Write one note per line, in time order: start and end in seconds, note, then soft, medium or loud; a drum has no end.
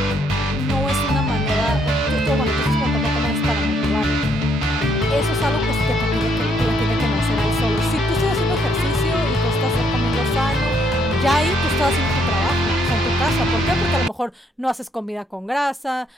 0.00 0.16 G1 loud
0.00 1.84 G3 medium
0.00 4.98 D4 medium
0.00 4.98 A4 medium
0.10 0.28 G2 medium
0.10 0.28 D3 medium
0.10 cajon bass medium
0.10 cajon slap soft
0.30 0.55 G1 medium
0.30 0.48 G2 medium
0.30 0.48 D3 medium
0.30 0.49 G3 loud
0.30 cajon bass loud
0.49 0.67 G2 medium
0.49 0.67 D3 medium
0.59 cajon bass medium
0.69 0.82 G1 medium
0.69 0.87 G2 medium
0.69 0.87 D3 medium
0.69 cajon slap loud
0.89 1.01 G1 medium
0.89 1.07 G2 medium
0.89 1.08 D3 loud
0.89 1.08 G3 loud
0.89 1.08 D6 medium
0.89 cajon bass medium
1.09 1.21 D2 medium
1.09 1.26 G2 medium
1.09 1.27 D3 loud
1.09 1.28 A5 medium
1.09 cajon bass loud
1.27 1.40 G1 medium
1.27 1.47 G2 medium
1.27 1.47 D3 medium
1.27 1.47 G5 medium
1.48 1.61 G1 medium
1.48 1.66 G2 medium
1.48 1.67 D3 loud
1.48 1.67 G3 loud
1.48 1.69 E5 medium
1.48 cajon slap loud
1.68 1.80 C#2 medium
1.68 1.86 G2 medium
1.68 1.86 D3 medium
1.68 1.88 D#5 loud
1.68 cajon bass medium
1.68 cajon slap soft
1.87 2.00 D2 loud
1.87 2.06 D3 medium
1.87 2.06 A3 medium
1.87 2.06 D4 loud
1.87 2.07 D5 loud
1.87 4.99 E5 medium
1.87 cajon bass loud
2.07 2.19 D2 medium
2.07 2.25 D3 medium
2.07 2.25 A3 medium
2.07 2.27 C5 medium
2.17 cajon bass medium
2.27 2.39 D2 medium
2.27 2.45 D3 medium
2.27 2.45 A3 medium
2.27 2.47 A4 loud
2.27 cajon slap loud
2.46 2.59 D2 loud
2.46 2.65 D3 loud
2.46 2.65 A3 loud
2.46 2.65 D4 loud
2.46 2.67 G4 medium
2.46 cajon bass loud
2.66 2.78 D2 medium
2.66 2.84 D3 medium
2.66 2.84 A3 loud
2.66 2.85 E4 medium
2.66 cajon bass loud
2.85 2.98 D2 medium
2.85 3.03 D3 medium
2.85 3.03 A3 medium
2.85 3.04 D4 medium
3.05 3.30 D2 medium
3.05 3.24 D3 loud
3.05 3.24 A3 loud
3.05 4.19 D4 loud
3.05 3.24 D4 loud
3.05 cajon slap loud
3.25 3.42 D3 medium
3.25 3.43 A3 medium
3.25 cajon bass medium
3.43 3.69 D2 loud
3.43 3.62 D3 medium
3.43 3.63 A3 medium
3.43 3.63 D4 medium
3.43 cajon bass loud
3.64 3.82 D3 medium
3.64 3.82 A3 medium
3.83 3.96 D2 medium
3.83 4.01 D3 medium
3.83 4.01 A3 medium
3.83 cajon slap loud
4.03 4.16 D2 medium
4.03 4.21 D3 loud
4.03 4.22 A3 loud
4.03 4.22 D4 loud
4.03 cajon bass medium
4.22 4.36 A1 medium
4.22 4.40 D3 medium
4.22 4.41 A3 loud
4.22 cajon bass loud
4.42 4.55 D2 medium
4.42 4.60 D3 medium
4.42 4.60 A3 medium
4.61 4.75 D2 medium
4.61 4.80 D3 loud
4.61 4.81 A3 loud
4.61 4.81 D4 loud
4.61 cajon slap loud
4.82 4.95 B1 medium
4.82 5.00 D3 medium
4.82 5.00 A3 medium
4.82 5.00 G4 medium
4.82 cajon bass loud
5.00 5.18 A1 loud
5.00 5.21 A2 loud
5.00 5.21 E3 loud
5.00 5.22 A3 loud
5.00 14.08 A4 medium
5.00 5.22 A4 loud
5.00 8.12 E5 medium
5.00 14.08 C6 medium
5.00 cajon bass loud
5.21 5.38 A1 medium
5.21 5.40 A2 medium
5.21 5.41 E3 medium
5.21 5.41 A3 medium
5.21 5.41 G4 medium
5.40 5.57 A1 medium
5.40 5.59 A2 medium
5.40 5.60 E3 medium
5.40 5.60 A3 medium
5.40 5.62 G4 medium
5.40 cajon slap loud
5.59 5.77 A1 loud
5.59 5.80 A2 loud
5.59 5.81 E3 loud
5.59 5.81 A3 loud
5.59 6.11 A4 loud
5.80 5.97 A1 medium
5.80 5.99 A2 loud
5.80 5.99 E3 loud
5.80 6.00 A3 loud
5.80 cajon bass loud
5.99 6.17 A1 medium
5.99 6.19 A2 medium
5.99 6.20 E3 loud
5.99 6.20 A3 medium
6.12 6.40 E4 medium
6.19 6.36 A1 medium
6.19 6.39 A2 loud
6.19 6.40 E3 loud
6.19 6.40 A3 loud
6.19 cajon slap loud
6.40 6.56 A1 medium
6.40 6.59 A2 loud
6.40 6.59 E3 medium
6.40 6.59 A3 loud
6.40 7.00 E4 medium
6.59 6.76 A1 loud
6.59 6.79 A2 loud
6.59 6.80 E3 loud
6.59 6.80 A3 loud
6.59 cajon bass loud
6.79 6.95 A1 loud
6.79 6.97 A2 medium
6.79 6.98 E3 medium
6.79 6.99 A3 medium
6.98 7.15 D2 medium
6.98 7.17 A2 medium
6.98 7.18 E3 medium
6.98 7.19 A3 medium
6.98 7.19 D4 medium
6.98 cajon slap loud
7.18 7.34 A1 loud
7.18 7.38 A2 loud
7.18 7.38 E3 loud
7.18 7.39 A3 loud
7.18 7.39 D4 medium
7.38 7.54 A1 loud
7.38 7.58 A2 loud
7.38 7.58 E3 loud
7.38 7.58 A3 loud
7.38 7.75 E4 medium
7.38 cajon bass loud
7.58 7.74 A1 medium
7.58 7.78 A2 loud
7.58 7.78 E3 medium
7.58 7.78 A3 loud
7.77 7.93 A1 medium
7.77 7.97 A2 loud
7.77 7.97 E3 loud
7.77 7.97 A3 loud
7.77 7.85 E4 loud
7.77 cajon slap loud
7.88 cajon slap soft
7.97 8.13 A1 medium
7.97 8.17 A2 medium
7.97 8.17 E3 loud
7.97 8.18 A3 loud
7.97 8.38 G4 loud
8.16 8.33 A1 loud
8.16 8.36 A2 medium
8.16 8.36 E3 loud
8.16 8.37 A3 loud
8.16 11.08 D5 medium
8.16 cajon bass loud
8.36 8.53 A1 loud
8.36 8.55 A2 medium
8.36 8.56 E3 medium
8.36 8.56 A3 loud
8.36 8.57 A4 medium
8.55 8.72 A1 loud
8.55 8.75 A2 medium
8.55 8.75 E3 medium
8.55 8.76 A3 loud
8.55 8.75 G4 loud
8.55 cajon slap loud
8.76 8.93 A1 medium
8.76 8.93 A2 loud
8.76 8.94 E3 loud
8.76 8.95 A3 loud
8.76 9.27 G4 loud
8.95 9.11 A1 loud
8.95 9.13 A2 loud
8.95 9.13 E3 loud
8.95 9.14 A3 loud
8.95 cajon bass loud
9.14 9.31 A1 medium
9.14 9.32 A2 loud
9.14 9.33 E3 loud
9.14 9.34 A3 loud
9.27 9.77 A4 loud
9.33 9.51 A1 medium
9.33 9.53 A2 loud
9.33 9.54 E3 loud
9.33 9.55 A3 loud
9.33 cajon slap loud
9.54 9.70 A1 medium
9.54 9.73 A2 loud
9.54 9.73 E3 loud
9.54 9.74 A3 loud
9.74 9.90 A1 loud
9.74 9.93 A2 medium
9.74 9.93 E3 loud
9.74 9.94 A3 loud
9.74 10.15 E4 loud
9.74 cajon bass loud
9.93 10.09 A1 loud
9.93 10.12 A2 medium
9.93 10.13 E3 loud
9.93 10.14 A3 medium
10.12 10.28 D2 medium
10.12 10.31 A2 medium
10.12 10.32 E3 medium
10.12 10.33 A3 medium
10.12 cajon slap loud
10.16 10.36 G4 loud
10.32 10.49 A1 medium
10.32 10.51 A2 loud
10.32 10.52 E3 loud
10.32 10.53 A3 loud
10.32 10.54 A4 loud
10.52 10.69 A1 medium
10.52 10.72 A2 loud
10.52 10.72 E3 medium
10.52 10.74 A3 loud
10.52 11.12 C5 loud
10.52 cajon bass loud
10.72 10.88 A1 medium
10.72 10.90 A2 medium
10.72 10.91 E3 medium
10.72 10.92 A3 loud
10.72 cajon bass medium
10.92 11.08 E1 medium
10.92 11.10 A2 loud
10.92 11.10 E3 loud
10.92 14.08 A3 loud
10.92 cajon slap loud
11.02 cajon slap soft
11.11 11.28 F1 medium
11.11 11.30 F2 loud
11.11 11.30 C3 loud
11.11 11.30 F3 loud
11.11 11.33 G4 medium
11.11 14.08 F5 medium
11.11 cajon slap medium
11.30 11.47 F1 loud
11.30 11.50 F2 loud
11.30 11.50 C3 medium
11.30 11.51 F3 medium
11.30 11.52 A4 loud
11.50 11.67 F1 loud
11.50 11.69 F2 medium
11.50 11.68 C3 medium
11.50 11.70 F3 medium
11.50 11.71 G4 loud
11.69 11.87 F1 loud
11.69 11.88 F2 medium
11.69 11.89 C3 medium
11.69 11.89 F3 loud
11.69 11.93 G4 loud
11.69 cajon slap loud
11.89 12.07 F1 loud
11.89 12.09 F2 loud
11.89 12.09 C3 loud
11.89 12.09 F3 loud
11.89 12.22 A4 loud
12.09 12.26 F1 medium
12.09 12.28 F2 loud
12.09 12.28 C3 loud
12.09 12.28 F3 loud
12.09 cajon bass loud
12.21 12.41 G4 loud
12.29 12.46 F1 medium
12.29 12.48 F2 loud
12.29 12.48 C3 loud
12.29 12.49 F3 medium
12.41 12.69 F4 loud
12.49 12.66 F1 medium
12.49 12.68 F2 loud
12.49 12.68 C3 loud
12.49 12.68 F3 loud
12.49 cajon slap loud
12.69 12.85 F1 medium
12.69 12.87 F2 medium
12.69 12.88 C3 medium
12.69 12.88 F3 loud
12.69 13.24 F4 loud
12.88 13.05 F1 loud
12.88 13.07 F2 loud
12.88 13.08 C3 loud
12.88 13.08 F3 loud
12.88 cajon bass loud
13.08 13.24 F1 medium
13.08 13.27 F2 medium
13.08 13.28 C3 medium
13.08 13.28 F3 loud
13.28 13.44 A1 medium
13.28 13.47 F2 medium
13.28 13.47 C3 loud
13.28 13.47 F3 loud
13.28 13.47 E4 medium
13.28 cajon slap loud
13.47 13.63 F1 loud
13.47 13.67 F2 loud
13.47 13.67 C3 loud
13.47 13.67 F3 loud
13.47 13.68 E4 medium
13.67 13.83 F1 loud
13.67 13.86 F2 loud
13.67 13.87 C3 loud
13.67 13.87 F3 loud
13.67 14.07 F4 medium
13.67 cajon bass loud
13.87 14.03 F1 loud
13.87 14.06 F2 medium
13.87 14.06 C3 loud
13.87 14.07 F3 loud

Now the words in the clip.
no es una manera, tú, bueno, tú estás preguntando cómo le haces para motivarlo. Eso es algo que, que, te tiene que, le tiene que nacer a él solo. Si tú estás haciendo ejercicio y tú estás comiendo sano, ya ahí tú estás haciendo tu trabajo, o sea, en tu casa. ¿Por qué? Porque a lo mejor no haces comida con grasa.